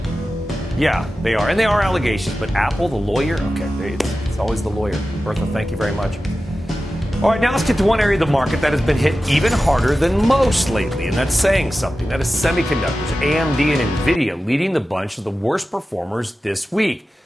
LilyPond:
<<
  \new Staff \with { instrumentName = "Distorted electric guitar" } { \clef bass \time 4/4 \key e \major \tempo 4 = 136 r1 | r1 | r1 | r1 |
r1 | r1 | r1 | <b, fis b>8 <b, fis b>8 <b, fis b>8 <b, fis b>8 <b, fis b>8 <b, fis b>8 <b, fis b>8 <b, fis b>8 | }
  \new Staff \with { instrumentName = "Steel-string acoustic guitar" } { \clef bass \time 4/4 \key e \major <e gis b>8 <e gis>8 <e gis>8 <e gis>8 <e gis>8 <e gis>8 <e gis>8 <e gis>8 | <fis a cis'>8 <fis a>8 <fis a>8 <fis a>8 <fis a>8 <fis a>8 <fis a>8 <cis gis cis'>8 | <cis gis cis'>8 <cis gis>8 <cis gis>8 <cis gis>8 <cis gis>8 <cis gis>8 <cis gis>8 <cis gis>8 | <e gis b>8 <e gis>8 <e gis>8 <e gis>8 <e gis>8 <e gis>8 <e gis>8 <e gis>8 |
<e gis b>8 <e gis>8 <e gis>8 <e gis>8 <e gis>8 <e gis>8 <e gis>8 <e gis>8 | <fis, cis fis>8 <fis, cis>8 <fis, cis>8 <fis, cis>8 <fis, cis>8 <fis, cis>8 <fis, cis>8 <b, fis b>8 | <b, fis b>8 <b, fis>8 <b, fis>8 <b, fis>8 <b, fis>8 <b, fis>8 <b, fis>8 <b, fis>8 | <b, fis b dis'>4 <b, fis b dis'>8 <fis b dis'>4. <b, fis b dis'>8 <fis b dis'>8 | }
  \new Staff \with { instrumentName = "Fingered electric bass" } { \clef bass \time 4/4 \key e \major e,,8 e,,8 e,,8 e,,8 e,,8 e,,8 e,,8 e,,8 | fis,,8 fis,,8 fis,,8 fis,,8 fis,,8 fis,,8 fis,,8 cis,8 | cis,8 cis,8 cis,8 cis,8 cis,8 cis,8 cis,8 dis,8 | e,,8 e,,8 e,,8 e,,8 e,,8 e,,8 e,,8 e,,8 |
e,,8 e,,8 e,,8 e,,8 e,,8 e,,8 e,,8 e,,8 | fis,,8 fis,,8 fis,,8 fis,,8 fis,,8 fis,,8 fis,,8 b,,8 | b,,8 b,,8 b,,8 b,,8 b,,8 b,,8 b,,8 b,,8 | b,,8 b,,8 b,,8 b,,8 b,,8 b,,8 b,,8 b,,8 | }
  \new DrumStaff \with { instrumentName = "Drums" } \drummode { \time 4/4 <hho bd>4 <hho sn>8 bd8 <hho bd>4 <hho sn>8. bd16 | <hho bd>4 <hho sn>8 bd8 <hho bd>4 <hho sn>8 bd8 | hho4 <hho sn>8 bd8 <hho bd>4 <hho sn>4 | <hho bd>4 <hho sn>8 bd8 <hho bd>4 <hho sn>8. bd16 |
<hho bd>4 <hho sn>8 bd8 <hho bd>4 <hho sn>8. bd16 | <hho bd>4 <hho sn>8 bd8 <hho bd>4 <hho sn>8 bd8 | hho4 <hho sn>8 bd8 <hho bd>4 bd16 bd16 bd16 sn16 | <cymc bd>8 cymr8 <cymr sn>8 <bd cymr>8 cymr8 cymr8 <cymr sn>8 <bd cymr>8 | }
>>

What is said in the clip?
Yeah, they are. And they are allegations, but Apple, the lawyer, okay, it's, it's always the lawyer. Bertha, thank you very much. All right, now let's get to one area of the market that has been hit even harder than most lately, and that's saying something. That is semiconductors. AMD and Nvidia leading the bunch of the worst performers this week.